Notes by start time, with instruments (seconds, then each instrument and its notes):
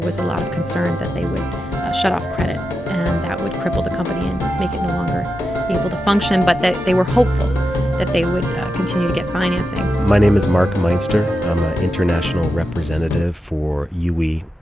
Already playing: upright bass G2, nylon-string guitar G2, shakuhachi D5
0.02 nylon-string guitar G3 C4 E4, muted cavaquinho stroke, pandeiro
0.18 cavaquinho G4 C5 E5, shakuhachi B4, pandeiro
0.36 upright bass G2, nylon-string guitar C3, cavaquinho E4 G4 C5 E5, shakuhachi C5, pandeiro
0.55 cavaquinho G4 C5 E5, pandeiro
0.70 nylon-string guitar G3 C4 E4, cavaquinho E4 G4 C5 E5, pandeiro
0.85 cavaquinho G4 C5 E5, pandeiro
1.04 upright bass C2, nylon-string guitar G2, pandeiro
1.22 nylon-string guitar G3 C4 E4, cavaquinho G4 C5 E5, pandeiro
1.37 cavaquinho E4 G4 C5 E5, pandeiro
1.52 upright bass E2, nylon-string guitar C4 F4 A4, cavaquinho G4 C5 E5, pandeiro
1.72 upright bass F2, nylon-string guitar F3, cavaquinho F4 A4 C5 F5, shakuhachi F5, pandeiro
1.89 cavaquinho A4 C5 F5, pandeiro
2.04 nylon-string guitar C4 F4 A4, muted cavaquinho stroke, pandeiro
2.19 cavaquinho A4 C5, shakuhachi E5, pandeiro
2.38 upright bass F2, nylon-string guitar C3 C4 F4 A4, pandeiro
2.56 cavaquinho A4 C5 F5, pandeiro
2.71 nylon-string guitar C4 F4 A4, shakuhachi D5, muted cavaquinho stroke, pandeiro
2.86 cavaquinho A4 C5 F5, pandeiro
3.06 upright bass E2, nylon-string guitar E3 G3 C4 E4, cavaquinho E4 G4 C5 E5, pandeiro
3.24 cavaquinho G4 C5 E5, shakuhachi C5, pandeiro
3.38 nylon-string guitar G3 C4 E4, cavaquinho E4 G4 C5 E5, pandeiro
3.54 cavaquinho G4 C5 E5, shakuhachi E5, pandeiro
3.73 upright bass E2, nylon-string guitar E3, pandeiro
3.90 nylon-string guitar G3 C4 E4, cavaquinho G4 C5 E5, pandeiro
4.05 cavaquinho E4 G4 C5 E5, pandeiro
4.21 upright bass C#2, cavaquinho G4 C5 E5, pandeiro
4.39 upright bass D2, nylon-string guitar D3 C4 F4 A4, cavaquinho D4 A4 C5 F5, shakuhachi G5, pandeiro
4.58 cavaquinho A4 C5 F5, pandeiro
4.72 nylon-string guitar C4 F4 A4, muted cavaquinho stroke, pandeiro
4.88 cavaquinho A4 C5 F5, shakuhachi F5, pandeiro
5.07 upright bass A1, nylon-string guitar A2, pandeiro
5.24 cavaquinho A4 C5 F5, pandeiro
5.39 nylon-string guitar C4 F4 A4, shakuhachi E5, muted cavaquinho stroke, pandeiro
5.55 cavaquinho A4 C5 F5, pandeiro
5.74 upright bass D2, nylon-string guitar D3 A#3 F4 A4, cavaquinho A#4 D5 F5 A5, pandeiro
5.92 shakuhachi D5, cavaquinho D5 F5 A5, pandeiro
6.06 nylon-string guitar A#3 F4 A4, cavaquinho A#4 D5 F5 A5, pandeiro
6.22 cavaquinho D5 F5 A5, shakuhachi F5, pandeiro
6.41 upright bass D2, nylon-string guitar D3, pandeiro
6.59 nylon-string guitar A#3 F4 A4, cavaquinho D5 F5 A5, pandeiro
6.73 cavaquinho A#4 D5 F5 A5, pandeiro
6.89 upright bass B1, cavaquinho D5 F5 A5, pandeiro
7.08 upright bass C2, nylon-string guitar C3 F3 A3 E4, cavaquinho E4 A4 C5 F5, shakuhachi A4, pandeiro
7.26 cavaquinho A4 C5 F5, pandeiro
7.40 nylon-string guitar F3 A3, muted cavaquinho stroke, pandeiro
7.55 cavaquinho A4 C5 F5, shakuhachi C5, pandeiro
7.75 upright bass C2, nylon-string guitar C3, pandeiro
7.93 cavaquinho A4 C5 F5, pandeiro
8.07 nylon-string guitar F3 A3 E4, shakuhachi D5, muted cavaquinho stroke, pandeiro
8.23 cavaquinho A4 C5 F5, pandeiro
8.42 upright bass A#1, nylon-string guitar A#2 F3 C4 D4, cavaquinho D4 A#4 C5 D5, shakuhachi A#4, pandeiro
8.60 cavaquinho A#4 C5 D5, pandeiro
8.74 nylon-string guitar F3 C4 D4, cavaquinho D4 A#4 C5 D5, pandeiro
8.90 cavaquinho A#4 C5 D5, shakuhachi C5, pandeiro
9.09 upright bass A#1, nylon-string guitar F3, pandeiro
9.27 nylon-string guitar F3 C4 D4, cavaquinho A#4 C5 D5, pandeiro
9.41 cavaquinho D4 A#4 C5 D5, pandeiro
9.57 upright bass A#1, cavaquinho A#4 C5 D5, pandeiro
9.75 upright bass C2, nylon-string guitar C3 G3 C4 E4, cavaquinho E4 G4 C5 E5, shakuhachi A4, pandeiro
9.94 cavaquinho G4 C5 E5, pandeiro
10.08 muted cavaquinho stroke, pandeiro
10.23 nylon-string guitar G3 C4 E4, cavaquinho G4 E5, shakuhachi A#4, pandeiro
10.35 shakuhachi B4
10.42 nylon-string guitar G2, upright bass G2, pandeiro
10.60 cavaquinho G4 C5 E5, pandeiro
10.74 nylon-string guitar G3 C4 E4, muted cavaquinho stroke, pandeiro
10.90 cavaquinho G4 C5 E5, shakuhachi C5, pandeiro
11.09 upright bass F2, nylon-string guitar F3 C4 D#4 A4, cavaquinho F4 A4 C5 D#5, pandeiro
11.27 nylon-string guitar C4 D#4 A4, cavaquinho A4 C5 D#5, pandeiro
11.42 cavaquinho F4 A4 C5 D#5, pandeiro
11.57 cavaquinho A4 C5 D#5, pandeiro
11.76 upright bass F2, nylon-string guitar C3 C4 D#4 A4, pandeiro
11.94 cavaquinho A4 C5 D#5, pandeiro
12.08 cavaquinho F4 A4 C5 D#5, pandeiro
12.24 upright bass C2, nylon-string guitar F3 A3 D4, cavaquinho A4 C5 D#5, pandeiro
12.43 upright bass A#1, nylon-string guitar A#2, pandeiro
12.61 pandeiro
12.75 nylon-string guitar F3 A3 D4, pandeiro
12.91 pandeiro
13.10 upright bass A#1, nylon-string guitar F2, shakuhachi C5, pandeiro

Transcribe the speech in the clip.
was a lot of concern that they would uh, shut off credit and that would cripple the company and make it no longer able to function, but that they were hopeful that they would uh, continue to get financing. My name is Mark Meinster. I'm an international representative for UE.